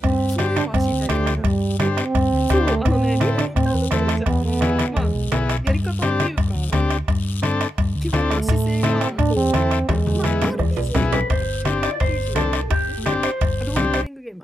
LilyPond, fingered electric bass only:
\new Staff \with { instrumentName = "Fingered electric bass" } { \clef bass \time 4/4 \key g \mixolydian \tempo 4 = 170 g,2 g,8 d,8 d,4 | g,2 g,8 d,8 d,4 | a,2 a,8 e,8 e,4 | e,2 e,8 b,,8 b,,4 |
g,2 g,8 d,8 d,4 | g,2 g,8 d,8 d,4 | a,2 a,8 e,8 e,4 | e,2 e,8 b,,8 b,,4 |
g,,2 g,,4 c,4 | g,,2 g,,4 c,4 | }